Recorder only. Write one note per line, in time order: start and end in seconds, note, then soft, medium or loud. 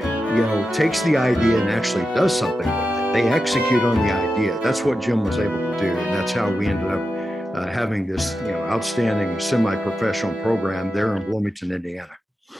0.03 0.24 C#5 loud
0.25 0.31 D#5 loud
0.30 0.47 D5 loud
0.47 0.70 E5 loud
0.68 0.94 F#5 loud
0.92 1.13 E5 loud
1.14 1.36 D5 loud
1.35 1.57 E5 loud
1.56 1.79 C5 loud
1.56 1.60 C#5 loud
1.78 2.02 E5 medium
2.00 2.43 F#5 loud
2.44 2.50 A5 loud
2.66 3.30 G5 loud
3.31 3.37 B5 loud
3.52 3.74 C6 loud
3.73 3.95 B5 loud
3.95 4.38 A5 loud
4.61 4.82 E5 loud
5.28 5.74 B4 medium
5.73 5.95 E5 loud
5.95 6.41 D#5 loud
6.42 6.65 B4 medium
6.66 7.39 B4 medium
8.17 11.33 E5 medium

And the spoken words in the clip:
you know takes the idea and actually does something with it. They execute on the idea. That's what jim was able to do and that's how we ended up uh, having this you know outstanding semi-professional program there in bloomington indiana.